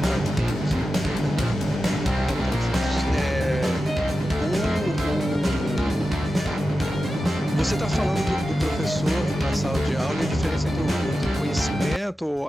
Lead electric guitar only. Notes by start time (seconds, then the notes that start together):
2.73 C5
2.96 D5
3.41 C5
3.63 D5
3.87 D#5
4.10 D5
4.31 D5
4.55 A#4
4.75 C5
5.21 A#4
5.88 D5
6.81 A#4
7.04 D5
7.73 F5
7.96 G5
8.43 F5
8.85 D#5
9.10 D5
10.49 A#4
10.67 D5
11.36 F5
11.61 G5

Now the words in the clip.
estava em mute. Acontece. É, o, o, você está falando do, do, professor na sala de aula e a diferença entre o, entre o conhecimento,